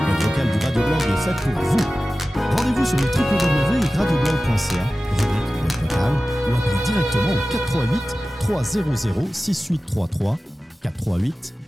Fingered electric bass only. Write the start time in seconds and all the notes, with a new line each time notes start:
Already playing: D#2
0.37 E2
0.77 B1
1.17 A#1
1.41 G#1
1.56 F#1
1.95 G1
2.36 G#1
2.76 A#1
3.00 G#1
3.16 F#1
3.41 B1
3.56 A#1
4.00 B1
4.44 F#1
4.90 G#1
5.39 A#1
5.90 B1